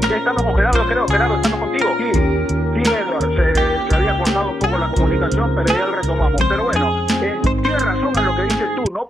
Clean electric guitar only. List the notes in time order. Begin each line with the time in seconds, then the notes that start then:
0.04 A#4
0.75 C5
1.10 G#4
1.81 A#4
2.87 A#4
3.57 G4
3.93 G4
4.64 A#4
5.70 A#4
6.41 C5
6.76 G#4
7.47 C5
7.65 C5
8.17 G#4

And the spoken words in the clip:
Ya estamos con Gerardo, creo. Gerardo, ¿estamos contigo? Sí, sí, Edward, se, se había cortado un poco la comunicación, pero ya lo retomamos. Pero bueno, eh, tienes razón en lo que dices tú, ¿no?